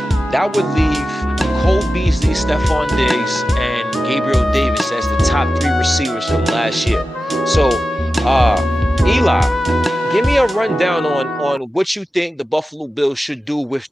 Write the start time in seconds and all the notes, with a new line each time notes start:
Already playing: C#3 G#3 B3 D#4 E4 F#4 G#4 B4
0.11 kick, closed hi-hat
0.15 G#4
0.54 C#3 G#3 B3 D#4 E4 F#4, closed hi-hat
0.78 kick
0.95 C#2, closed hi-hat
1.22 C#2
1.38 C2 C3 A#3 D4 C5, cross-stick, closed hi-hat
1.42 E4 C5
1.64 kick
1.81 A#1, closed hi-hat
2.06 kick
2.22 B1 B2 A3 D#4, kick, closed hi-hat
2.26 G#4 B4 C#5
2.64 kick, closed hi-hat
2.89 B1 B2 A3 D#4 G#4, cross-stick, closed hi-hat
2.93 B4
3.00 C#5
3.08 cross-stick, closed hi-hat
3.36 cross-stick
3.49 C#5, kick, closed hi-hat
3.92 B2 A3 D#4 G#4 D#5, closed hi-hat
3.96 B4
4.03 C#5
4.34 C#2, kick, closed hi-hat
4.77 C#5, cross-stick, closed hi-hat
5.03 C#2
5.19 E2 E3 B3 D#4 F#4 G#4, kick, closed hi-hat
5.23 C#5
5.61 F#5, closed hi-hat
6.05 E5, closed hi-hat
6.27 E2 D#3 E3 B3 F#4 G#4, cross-stick, closed hi-hat
6.32 E5
6.46 cross-stick, closed hi-hat
6.73 cross-stick
6.87 kick, closed hi-hat
6.92 D#5
7.16 C#5
7.29 E3 B3 D#4 F#4 G4, closed hi-hat
7.33 C#5
7.39 G#4
7.54 kick
7.71 D#2, closed hi-hat
7.98 D#2
8.14 C#2 C#3 B3 D4 F4, cross-stick, closed hi-hat
8.19 C#5
8.40 kick
8.57 D#2, closed hi-hat
8.82 kick
8.98 E2 E3 B3 D#4 F#4, kick, closed hi-hat
9.02 G#4 B4
9.40 kick, closed hi-hat
9.65 E2 E3 B3 D#4 F#4, cross-stick, closed hi-hat
9.69 B4
9.84 cross-stick, closed hi-hat
10.11 cross-stick
10.24 kick, open hi-hat
10.49 closed hi-hat
10.54 F#4
10.67 E3 B3 D#4 F#4 G#4